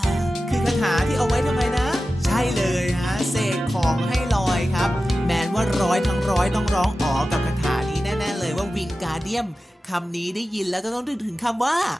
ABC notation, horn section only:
X:1
M:4/4
L:1/16
Q:1/4=95
K:F
V:1 name="Horn section"
z8 [D,CG] z [D,CG] z [D,CG] z [_D,CF]2- | [_D,CF] z6 z [D,CF] z [D,CF] z [_E,C_G] z [_G,_EB]2 | z8 [F,D_A] z [F,DA] z [F,DA] z [F,DA]2 | z8 [F,DA] z [F,DA] z [G,EB] z [G,EB]2 |]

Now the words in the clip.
คือคาถาที่เอาไว้ทำไมนะใช่เลยฮะเสกของให้ลอยครับ แมนว่าร้อยทั้งร้อยต้องร้องอ๋อกับคาถานี้แน่ๆเลยว่า Wingardium คำนี้ได้ยินแล้วจะต้องนึกถึงคำว่า